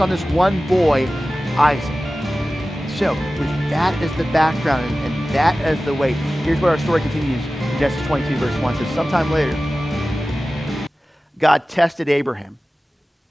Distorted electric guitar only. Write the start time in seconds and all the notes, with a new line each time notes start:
0.09 F3 F4
0.29 D3 A3
0.33 D4
0.48 A3 D4
0.85 D4
0.89 A3
1.05 D3 A3 D4
1.26 D4
1.30 A3
1.44 D3 A3 D4
1.63 D4
1.68 A3
1.82 D3 A3
1.86 D4
2.02 A3 D4
2.40 D4
2.44 A3
2.58 D3 A3 D4
2.77 D4
2.82 A3
2.98 D3 A3
3.02 D4
3.17 A3 D4
3.37 D3 A3
3.41 D4
3.56 A3 D4
3.93 D4
3.97 A3
4.13 D3 A3 D4
4.33 D4
4.37 A3
4.52 D3 A3 D4
4.70 D4
4.74 A3
4.88 D3 A3
4.92 D4
5.08 A3 D4
5.45 A3 D4
5.64 D3 A3 D4
5.82 D4
5.86 A3
6.03 D3 A3 D4
6.22 A3 D4
6.40 D3 A3
6.44 D4
6.59 D4
6.63 A3
6.99 D4
7.03 A3
7.19 D3 A3
7.24 D4
7.38 D4
7.42 A3
7.57 D3 A3
7.61 D4
7.77 A3 D4
7.96 D3 A3
8.01 D4
8.16 D4
8.20 A3
8.55 D4
8.59 A3
8.74 D3 A3 D4
8.91 D4
8.96 A3
9.11 D3 A3
9.15 D4
9.29 A3 D4
9.49 D3 A3
9.53 D4
9.69 A3 D4
10.07 D4
10.11 A3
10.27 D3 A3 D4
10.44 D4
10.50 A3
10.65 D3 A3 D4
10.84 D4